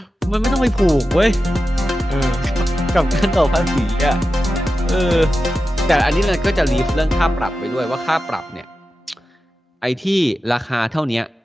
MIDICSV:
0, 0, Header, 1, 7, 480
1, 0, Start_track
1, 0, Tempo, 444444
1, 240, Time_signature, 4, 2, 24, 8
1, 11993, End_track
2, 0, Start_track
2, 0, Title_t, "Analog synth pad"
2, 0, Program_c, 0, 89
2, 239, Note_on_c, 0, 60, 84
2, 583, Note_on_c, 0, 65, 81
2, 832, Note_on_c, 0, 77, 92
2, 854, Note_on_c, 0, 84, 72
2, 4363, Note_on_c, 0, 75, 96
2, 4507, Note_off_c, 0, 77, 0
2, 4915, Note_on_c, 0, 82, 71
2, 5055, Note_off_c, 0, 84, 0
2, 7666, Note_off_c, 0, 60, 0
2, 7679, Note_off_c, 0, 65, 0
2, 7679, Note_on_c, 0, 60, 84
2, 7680, Note_off_c, 0, 75, 0
2, 7680, Note_off_c, 0, 82, 0
2, 7753, Note_on_c, 0, 65, 85
2, 8068, Note_on_c, 0, 77, 86
2, 8137, Note_on_c, 0, 84, 82
2, 9556, Note_off_c, 0, 60, 0
2, 9556, Note_off_c, 0, 65, 0
2, 9797, Note_off_c, 0, 77, 0
2, 9797, Note_off_c, 0, 84, 0
2, 11993, End_track
3, 0, Start_track
3, 0, Title_t, "Supersaw synth"
3, 0, Program_c, 1, 81
3, 479, Note_on_c, 1, 72, 100
3, 480, Note_on_c, 1, 53, 90
3, 480, Note_on_c, 1, 60, 82
3, 551, Note_off_c, 1, 53, 0
3, 551, Note_off_c, 1, 60, 0
3, 551, Note_off_c, 1, 72, 0
3, 843, Note_on_c, 1, 53, 101
3, 843, Note_on_c, 1, 60, 91
3, 843, Note_on_c, 1, 72, 108
3, 911, Note_off_c, 1, 53, 0
3, 911, Note_off_c, 1, 60, 0
3, 911, Note_off_c, 1, 72, 0
3, 1199, Note_on_c, 1, 60, 75
3, 1200, Note_on_c, 1, 53, 83
3, 1200, Note_on_c, 1, 72, 88
3, 1314, Note_off_c, 1, 53, 0
3, 1314, Note_off_c, 1, 60, 0
3, 1314, Note_off_c, 1, 72, 0
3, 1680, Note_on_c, 1, 53, 75
3, 1680, Note_on_c, 1, 60, 72
3, 1680, Note_on_c, 1, 72, 85
3, 2014, Note_off_c, 1, 53, 0
3, 2014, Note_off_c, 1, 60, 0
3, 2014, Note_off_c, 1, 72, 0
3, 2044, Note_on_c, 1, 53, 94
3, 2044, Note_on_c, 1, 60, 83
3, 2044, Note_on_c, 1, 72, 101
3, 2152, Note_off_c, 1, 53, 0
3, 2152, Note_off_c, 1, 60, 0
3, 2152, Note_off_c, 1, 72, 0
3, 2400, Note_on_c, 1, 53, 90
3, 2400, Note_on_c, 1, 60, 83
3, 2400, Note_on_c, 1, 72, 97
3, 2472, Note_off_c, 1, 53, 0
3, 2472, Note_off_c, 1, 60, 0
3, 2472, Note_off_c, 1, 72, 0
3, 2763, Note_on_c, 1, 53, 101
3, 2763, Note_on_c, 1, 72, 110
3, 2764, Note_on_c, 1, 60, 88
3, 2831, Note_off_c, 1, 53, 0
3, 2831, Note_off_c, 1, 60, 0
3, 2831, Note_off_c, 1, 72, 0
3, 3120, Note_on_c, 1, 53, 82
3, 3120, Note_on_c, 1, 60, 75
3, 3120, Note_on_c, 1, 72, 91
3, 3234, Note_off_c, 1, 53, 0
3, 3234, Note_off_c, 1, 60, 0
3, 3234, Note_off_c, 1, 72, 0
3, 3600, Note_on_c, 1, 53, 76
3, 3600, Note_on_c, 1, 60, 71
3, 3600, Note_on_c, 1, 72, 84
3, 3934, Note_off_c, 1, 53, 0
3, 3934, Note_off_c, 1, 60, 0
3, 3934, Note_off_c, 1, 72, 0
3, 3963, Note_on_c, 1, 53, 91
3, 3963, Note_on_c, 1, 60, 84
3, 3963, Note_on_c, 1, 72, 104
3, 4071, Note_off_c, 1, 53, 0
3, 4071, Note_off_c, 1, 60, 0
3, 4071, Note_off_c, 1, 72, 0
3, 4320, Note_on_c, 1, 53, 87
3, 4320, Note_on_c, 1, 60, 82
3, 4320, Note_on_c, 1, 72, 99
3, 4391, Note_off_c, 1, 53, 0
3, 4391, Note_off_c, 1, 60, 0
3, 4391, Note_off_c, 1, 72, 0
3, 4683, Note_on_c, 1, 53, 100
3, 4683, Note_on_c, 1, 60, 89
3, 4683, Note_on_c, 1, 72, 110
3, 4751, Note_off_c, 1, 53, 0
3, 4751, Note_off_c, 1, 60, 0
3, 4751, Note_off_c, 1, 72, 0
3, 5039, Note_on_c, 1, 53, 80
3, 5039, Note_on_c, 1, 72, 89
3, 5040, Note_on_c, 1, 60, 75
3, 5154, Note_off_c, 1, 53, 0
3, 5154, Note_off_c, 1, 60, 0
3, 5154, Note_off_c, 1, 72, 0
3, 5519, Note_on_c, 1, 53, 79
3, 5519, Note_on_c, 1, 72, 84
3, 5520, Note_on_c, 1, 60, 72
3, 5853, Note_off_c, 1, 53, 0
3, 5853, Note_off_c, 1, 72, 0
3, 5854, Note_off_c, 1, 60, 0
3, 5883, Note_on_c, 1, 53, 94
3, 5883, Note_on_c, 1, 60, 85
3, 5883, Note_on_c, 1, 72, 102
3, 5991, Note_off_c, 1, 53, 0
3, 5991, Note_off_c, 1, 60, 0
3, 5991, Note_off_c, 1, 72, 0
3, 6240, Note_on_c, 1, 53, 89
3, 6240, Note_on_c, 1, 60, 80
3, 6240, Note_on_c, 1, 72, 101
3, 6312, Note_off_c, 1, 53, 0
3, 6312, Note_off_c, 1, 60, 0
3, 6312, Note_off_c, 1, 72, 0
3, 6603, Note_on_c, 1, 72, 114
3, 6604, Note_on_c, 1, 53, 101
3, 6604, Note_on_c, 1, 60, 93
3, 6671, Note_off_c, 1, 53, 0
3, 6671, Note_off_c, 1, 60, 0
3, 6671, Note_off_c, 1, 72, 0
3, 6960, Note_on_c, 1, 53, 80
3, 6960, Note_on_c, 1, 72, 90
3, 6961, Note_on_c, 1, 60, 77
3, 7075, Note_off_c, 1, 53, 0
3, 7075, Note_off_c, 1, 60, 0
3, 7075, Note_off_c, 1, 72, 0
3, 7440, Note_on_c, 1, 53, 79
3, 7440, Note_on_c, 1, 60, 71
3, 7440, Note_on_c, 1, 72, 85
3, 7555, Note_off_c, 1, 53, 0
3, 7555, Note_off_c, 1, 60, 0
3, 7555, Note_off_c, 1, 72, 0
3, 7680, Note_on_c, 1, 53, 88
3, 7681, Note_on_c, 1, 60, 82
3, 7681, Note_on_c, 1, 72, 92
3, 7860, Note_off_c, 1, 53, 0
3, 7860, Note_off_c, 1, 60, 0
3, 7860, Note_off_c, 1, 72, 0
3, 11993, End_track
4, 0, Start_track
4, 0, Title_t, "Synth drone"
4, 0, Program_c, 2, 95
4, 239, Note_on_c, 2, 60, 79
4, 240, Note_on_c, 2, 53, 79
4, 7969, Note_off_c, 2, 53, 0
4, 7969, Note_off_c, 2, 60, 0
4, 11993, End_track
5, 0, Start_track
5, 0, Title_t, "Analog synth lead"
5, 0, Program_c, 3, 81
5, 239, Note_on_c, 3, 53, 85
5, 279, Note_off_c, 3, 53, 0
5, 480, Note_on_c, 3, 55, 76
5, 545, Note_off_c, 3, 55, 0
5, 603, Note_on_c, 3, 65, 76
5, 640, Note_off_c, 3, 65, 0
5, 842, Note_on_c, 3, 53, 97
5, 880, Note_off_c, 3, 53, 0
5, 959, Note_on_c, 3, 53, 77
5, 999, Note_off_c, 3, 53, 0
5, 1199, Note_on_c, 3, 55, 82
5, 1264, Note_off_c, 3, 55, 0
5, 1323, Note_on_c, 3, 65, 75
5, 1360, Note_off_c, 3, 65, 0
5, 1563, Note_on_c, 3, 53, 99
5, 1600, Note_off_c, 3, 53, 0
5, 1680, Note_on_c, 3, 53, 80
5, 1719, Note_off_c, 3, 53, 0
5, 1919, Note_on_c, 3, 55, 80
5, 1985, Note_off_c, 3, 55, 0
5, 2044, Note_on_c, 3, 65, 74
5, 2080, Note_off_c, 3, 65, 0
5, 2284, Note_on_c, 3, 53, 97
5, 2320, Note_off_c, 3, 53, 0
5, 2400, Note_on_c, 3, 53, 78
5, 2439, Note_off_c, 3, 53, 0
5, 2640, Note_on_c, 3, 55, 81
5, 2705, Note_off_c, 3, 55, 0
5, 2763, Note_on_c, 3, 65, 73
5, 2800, Note_off_c, 3, 65, 0
5, 3003, Note_on_c, 3, 53, 104
5, 3040, Note_off_c, 3, 53, 0
5, 3120, Note_on_c, 3, 53, 80
5, 3159, Note_off_c, 3, 53, 0
5, 3360, Note_on_c, 3, 55, 74
5, 3425, Note_off_c, 3, 55, 0
5, 3484, Note_on_c, 3, 65, 78
5, 3520, Note_off_c, 3, 65, 0
5, 3724, Note_on_c, 3, 53, 100
5, 3761, Note_off_c, 3, 53, 0
5, 3840, Note_on_c, 3, 53, 81
5, 3879, Note_off_c, 3, 53, 0
5, 4080, Note_on_c, 3, 55, 82
5, 4145, Note_off_c, 3, 55, 0
5, 4203, Note_on_c, 3, 65, 76
5, 4240, Note_off_c, 3, 65, 0
5, 4444, Note_on_c, 3, 53, 102
5, 4480, Note_off_c, 3, 53, 0
5, 4561, Note_on_c, 3, 53, 83
5, 4599, Note_off_c, 3, 53, 0
5, 4801, Note_on_c, 3, 55, 77
5, 4865, Note_off_c, 3, 55, 0
5, 4923, Note_on_c, 3, 65, 78
5, 4960, Note_off_c, 3, 65, 0
5, 5164, Note_on_c, 3, 53, 103
5, 5200, Note_off_c, 3, 53, 0
5, 5280, Note_on_c, 3, 53, 75
5, 5319, Note_off_c, 3, 53, 0
5, 5521, Note_on_c, 3, 55, 80
5, 5585, Note_off_c, 3, 55, 0
5, 5645, Note_on_c, 3, 65, 73
5, 5681, Note_off_c, 3, 65, 0
5, 5885, Note_on_c, 3, 53, 103
5, 5921, Note_off_c, 3, 53, 0
5, 6000, Note_on_c, 3, 53, 86
5, 6039, Note_off_c, 3, 53, 0
5, 6240, Note_on_c, 3, 55, 79
5, 6305, Note_off_c, 3, 55, 0
5, 6364, Note_on_c, 3, 65, 77
5, 6400, Note_off_c, 3, 65, 0
5, 6604, Note_on_c, 3, 53, 97
5, 6640, Note_off_c, 3, 53, 0
5, 6720, Note_on_c, 3, 53, 76
5, 6759, Note_off_c, 3, 53, 0
5, 6960, Note_on_c, 3, 55, 80
5, 7025, Note_off_c, 3, 55, 0
5, 7084, Note_on_c, 3, 65, 76
5, 7121, Note_off_c, 3, 65, 0
5, 7201, Note_on_c, 3, 61, 76
5, 7298, Note_off_c, 3, 61, 0
5, 7324, Note_on_c, 3, 65, 103
5, 7385, Note_off_c, 3, 65, 0
5, 7442, Note_on_c, 3, 56, 84
5, 7539, Note_off_c, 3, 56, 0
5, 7681, Note_on_c, 3, 53, 96
5, 7904, Note_off_c, 3, 53, 0
5, 11993, End_track
6, 0, Start_track
6, 0, Title_t, "Sub bass"
6, 0, Program_c, 4, 38
6, 363, Note_on_c, 4, 29, 74
6, 473, Note_off_c, 4, 29, 0
6, 480, Note_on_c, 4, 29, 99
6, 597, Note_off_c, 4, 29, 0
6, 604, Note_on_c, 4, 29, 77
6, 717, Note_off_c, 4, 29, 0
6, 843, Note_on_c, 4, 29, 77
6, 953, Note_off_c, 4, 29, 0
6, 960, Note_on_c, 4, 29, 98
6, 1077, Note_off_c, 4, 29, 0
6, 1083, Note_on_c, 4, 29, 82
6, 1197, Note_off_c, 4, 29, 0
6, 1323, Note_on_c, 4, 29, 78
6, 1434, Note_off_c, 4, 29, 0
6, 1440, Note_on_c, 4, 29, 92
6, 1557, Note_off_c, 4, 29, 0
6, 1564, Note_on_c, 4, 29, 81
6, 1678, Note_off_c, 4, 29, 0
6, 1804, Note_on_c, 4, 29, 73
6, 1913, Note_off_c, 4, 29, 0
6, 1920, Note_on_c, 4, 29, 98
6, 2037, Note_off_c, 4, 29, 0
6, 2044, Note_on_c, 4, 29, 77
6, 2158, Note_off_c, 4, 29, 0
6, 2284, Note_on_c, 4, 29, 77
6, 2393, Note_off_c, 4, 29, 0
6, 2400, Note_on_c, 4, 29, 102
6, 2517, Note_off_c, 4, 29, 0
6, 2523, Note_on_c, 4, 29, 78
6, 2637, Note_off_c, 4, 29, 0
6, 2763, Note_on_c, 4, 29, 73
6, 2873, Note_off_c, 4, 29, 0
6, 2879, Note_on_c, 4, 29, 97
6, 2996, Note_off_c, 4, 29, 0
6, 3003, Note_on_c, 4, 29, 84
6, 3117, Note_off_c, 4, 29, 0
6, 3243, Note_on_c, 4, 29, 77
6, 3353, Note_off_c, 4, 29, 0
6, 3359, Note_on_c, 4, 29, 98
6, 3476, Note_off_c, 4, 29, 0
6, 3482, Note_on_c, 4, 29, 79
6, 3597, Note_off_c, 4, 29, 0
6, 3722, Note_on_c, 4, 29, 74
6, 3832, Note_off_c, 4, 29, 0
6, 3839, Note_on_c, 4, 29, 100
6, 3956, Note_off_c, 4, 29, 0
6, 3963, Note_on_c, 4, 29, 79
6, 4077, Note_off_c, 4, 29, 0
6, 4203, Note_on_c, 4, 29, 74
6, 4312, Note_off_c, 4, 29, 0
6, 4319, Note_on_c, 4, 29, 99
6, 4436, Note_off_c, 4, 29, 0
6, 4442, Note_on_c, 4, 29, 78
6, 4557, Note_off_c, 4, 29, 0
6, 4683, Note_on_c, 4, 29, 76
6, 4793, Note_off_c, 4, 29, 0
6, 4799, Note_on_c, 4, 29, 97
6, 4917, Note_off_c, 4, 29, 0
6, 4923, Note_on_c, 4, 29, 80
6, 5037, Note_off_c, 4, 29, 0
6, 5164, Note_on_c, 4, 29, 75
6, 5274, Note_off_c, 4, 29, 0
6, 5280, Note_on_c, 4, 29, 98
6, 5398, Note_off_c, 4, 29, 0
6, 5404, Note_on_c, 4, 29, 79
6, 5518, Note_off_c, 4, 29, 0
6, 5643, Note_on_c, 4, 29, 77
6, 5754, Note_off_c, 4, 29, 0
6, 5760, Note_on_c, 4, 29, 99
6, 5878, Note_off_c, 4, 29, 0
6, 5884, Note_on_c, 4, 29, 79
6, 5998, Note_off_c, 4, 29, 0
6, 6125, Note_on_c, 4, 29, 77
6, 6234, Note_off_c, 4, 29, 0
6, 6240, Note_on_c, 4, 29, 98
6, 6358, Note_off_c, 4, 29, 0
6, 6364, Note_on_c, 4, 29, 81
6, 6478, Note_off_c, 4, 29, 0
6, 6604, Note_on_c, 4, 29, 77
6, 6714, Note_off_c, 4, 29, 0
6, 6720, Note_on_c, 4, 29, 102
6, 6837, Note_off_c, 4, 29, 0
6, 6843, Note_on_c, 4, 29, 85
6, 6957, Note_off_c, 4, 29, 0
6, 7084, Note_on_c, 4, 29, 76
6, 7193, Note_off_c, 4, 29, 0
6, 7200, Note_on_c, 4, 29, 97
6, 7317, Note_off_c, 4, 29, 0
6, 7323, Note_on_c, 4, 29, 80
6, 7437, Note_off_c, 4, 29, 0
6, 7564, Note_on_c, 4, 29, 74
6, 7674, Note_off_c, 4, 29, 0
6, 7680, Note_on_c, 4, 29, 99
6, 7903, Note_off_c, 4, 29, 0
6, 11993, End_track
7, 0, Start_track
7, 0, Title_t, "Drums"
7, 239, Note_on_c, 9, 36, 111
7, 239, Note_on_c, 9, 42, 91
7, 347, Note_off_c, 9, 36, 0
7, 347, Note_off_c, 9, 42, 0
7, 363, Note_on_c, 9, 42, 54
7, 471, Note_off_c, 9, 42, 0
7, 479, Note_on_c, 9, 46, 103
7, 587, Note_off_c, 9, 46, 0
7, 603, Note_on_c, 9, 42, 55
7, 711, Note_off_c, 9, 42, 0
7, 719, Note_on_c, 9, 36, 114
7, 719, Note_on_c, 9, 42, 94
7, 827, Note_off_c, 9, 36, 0
7, 827, Note_off_c, 9, 42, 0
7, 843, Note_on_c, 9, 42, 56
7, 951, Note_off_c, 9, 42, 0
7, 959, Note_on_c, 9, 46, 98
7, 1067, Note_off_c, 9, 46, 0
7, 1083, Note_on_c, 9, 42, 55
7, 1191, Note_off_c, 9, 42, 0
7, 1200, Note_on_c, 9, 36, 117
7, 1200, Note_on_c, 9, 42, 92
7, 1308, Note_off_c, 9, 36, 0
7, 1308, Note_off_c, 9, 42, 0
7, 1323, Note_on_c, 9, 42, 55
7, 1431, Note_off_c, 9, 42, 0
7, 1440, Note_on_c, 9, 46, 98
7, 1548, Note_off_c, 9, 46, 0
7, 1564, Note_on_c, 9, 42, 55
7, 1672, Note_off_c, 9, 42, 0
7, 1680, Note_on_c, 9, 36, 114
7, 1680, Note_on_c, 9, 42, 96
7, 1788, Note_off_c, 9, 36, 0
7, 1788, Note_off_c, 9, 42, 0
7, 1803, Note_on_c, 9, 42, 55
7, 1911, Note_off_c, 9, 42, 0
7, 1920, Note_on_c, 9, 46, 102
7, 2028, Note_off_c, 9, 46, 0
7, 2044, Note_on_c, 9, 42, 55
7, 2152, Note_off_c, 9, 42, 0
7, 2160, Note_on_c, 9, 36, 118
7, 2160, Note_on_c, 9, 42, 91
7, 2268, Note_off_c, 9, 36, 0
7, 2268, Note_off_c, 9, 42, 0
7, 2284, Note_on_c, 9, 42, 53
7, 2392, Note_off_c, 9, 42, 0
7, 2400, Note_on_c, 9, 46, 108
7, 2508, Note_off_c, 9, 46, 0
7, 2524, Note_on_c, 9, 42, 55
7, 2632, Note_off_c, 9, 42, 0
7, 2640, Note_on_c, 9, 36, 119
7, 2640, Note_on_c, 9, 42, 96
7, 2748, Note_off_c, 9, 36, 0
7, 2748, Note_off_c, 9, 42, 0
7, 2763, Note_on_c, 9, 42, 57
7, 2871, Note_off_c, 9, 42, 0
7, 2879, Note_on_c, 9, 46, 107
7, 2987, Note_off_c, 9, 46, 0
7, 3003, Note_on_c, 9, 42, 55
7, 3111, Note_off_c, 9, 42, 0
7, 3119, Note_on_c, 9, 36, 124
7, 3119, Note_on_c, 9, 42, 93
7, 3227, Note_off_c, 9, 36, 0
7, 3227, Note_off_c, 9, 42, 0
7, 3242, Note_on_c, 9, 42, 55
7, 3350, Note_off_c, 9, 42, 0
7, 3359, Note_on_c, 9, 46, 105
7, 3467, Note_off_c, 9, 46, 0
7, 3483, Note_on_c, 9, 42, 56
7, 3591, Note_off_c, 9, 42, 0
7, 3599, Note_on_c, 9, 42, 94
7, 3600, Note_on_c, 9, 36, 120
7, 3707, Note_off_c, 9, 42, 0
7, 3708, Note_off_c, 9, 36, 0
7, 3723, Note_on_c, 9, 42, 55
7, 3831, Note_off_c, 9, 42, 0
7, 3839, Note_on_c, 9, 46, 110
7, 3947, Note_off_c, 9, 46, 0
7, 3963, Note_on_c, 9, 42, 54
7, 4071, Note_off_c, 9, 42, 0
7, 4079, Note_on_c, 9, 36, 123
7, 4079, Note_on_c, 9, 42, 90
7, 4187, Note_off_c, 9, 36, 0
7, 4187, Note_off_c, 9, 42, 0
7, 4203, Note_on_c, 9, 42, 53
7, 4311, Note_off_c, 9, 42, 0
7, 4319, Note_on_c, 9, 46, 114
7, 4427, Note_off_c, 9, 46, 0
7, 4443, Note_on_c, 9, 42, 54
7, 4551, Note_off_c, 9, 42, 0
7, 4559, Note_on_c, 9, 42, 94
7, 4560, Note_on_c, 9, 36, 119
7, 4667, Note_off_c, 9, 42, 0
7, 4668, Note_off_c, 9, 36, 0
7, 4683, Note_on_c, 9, 42, 55
7, 4791, Note_off_c, 9, 42, 0
7, 4799, Note_on_c, 9, 46, 107
7, 4907, Note_off_c, 9, 46, 0
7, 4923, Note_on_c, 9, 42, 54
7, 5031, Note_off_c, 9, 42, 0
7, 5040, Note_on_c, 9, 36, 127
7, 5040, Note_on_c, 9, 42, 96
7, 5148, Note_off_c, 9, 36, 0
7, 5148, Note_off_c, 9, 42, 0
7, 5164, Note_on_c, 9, 42, 54
7, 5272, Note_off_c, 9, 42, 0
7, 5279, Note_on_c, 9, 46, 108
7, 5387, Note_off_c, 9, 46, 0
7, 5403, Note_on_c, 9, 42, 55
7, 5511, Note_off_c, 9, 42, 0
7, 5519, Note_on_c, 9, 42, 95
7, 5520, Note_on_c, 9, 36, 121
7, 5627, Note_off_c, 9, 42, 0
7, 5628, Note_off_c, 9, 36, 0
7, 5643, Note_on_c, 9, 42, 54
7, 5751, Note_off_c, 9, 42, 0
7, 5759, Note_on_c, 9, 46, 109
7, 5867, Note_off_c, 9, 46, 0
7, 5883, Note_on_c, 9, 42, 54
7, 5991, Note_off_c, 9, 42, 0
7, 6000, Note_on_c, 9, 36, 119
7, 6000, Note_on_c, 9, 42, 91
7, 6108, Note_off_c, 9, 36, 0
7, 6108, Note_off_c, 9, 42, 0
7, 6123, Note_on_c, 9, 42, 51
7, 6231, Note_off_c, 9, 42, 0
7, 6240, Note_on_c, 9, 46, 111
7, 6348, Note_off_c, 9, 46, 0
7, 6363, Note_on_c, 9, 42, 51
7, 6471, Note_off_c, 9, 42, 0
7, 6480, Note_on_c, 9, 36, 117
7, 6480, Note_on_c, 9, 42, 90
7, 6588, Note_off_c, 9, 36, 0
7, 6588, Note_off_c, 9, 42, 0
7, 6604, Note_on_c, 9, 42, 54
7, 6712, Note_off_c, 9, 42, 0
7, 6720, Note_on_c, 9, 46, 107
7, 6828, Note_off_c, 9, 46, 0
7, 6844, Note_on_c, 9, 42, 53
7, 6952, Note_off_c, 9, 42, 0
7, 6960, Note_on_c, 9, 36, 125
7, 6960, Note_on_c, 9, 42, 90
7, 7068, Note_off_c, 9, 36, 0
7, 7068, Note_off_c, 9, 42, 0
7, 7083, Note_on_c, 9, 42, 52
7, 7191, Note_off_c, 9, 42, 0
7, 7200, Note_on_c, 9, 46, 107
7, 7308, Note_off_c, 9, 46, 0
7, 7324, Note_on_c, 9, 42, 54
7, 7432, Note_off_c, 9, 42, 0
7, 7440, Note_on_c, 9, 36, 124
7, 7440, Note_on_c, 9, 42, 89
7, 7548, Note_off_c, 9, 36, 0
7, 7548, Note_off_c, 9, 42, 0
7, 7563, Note_on_c, 9, 42, 52
7, 7671, Note_off_c, 9, 42, 0
7, 7680, Note_on_c, 9, 36, 117
7, 7788, Note_off_c, 9, 36, 0
7, 11993, End_track
0, 0, End_of_file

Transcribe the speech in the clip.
มันไม่ต้องไปผูกเว้ยเออ กับกับการต่อภาษีอะเออเออแต่อันนี้มันก็จะรีฟเรื่องค่าปรับไปด้วยว่าค่าปรับเนี่ยไอ้ที่ราคาเท่าเนี้ย